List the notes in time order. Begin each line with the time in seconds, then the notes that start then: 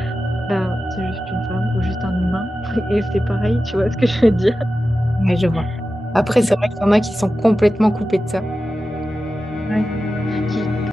Already playing: D#2 A#2 F#5
8.23 D#2 A#2 D#3 F#5
9.49 G#3
10.20 F#4
10.80 C#4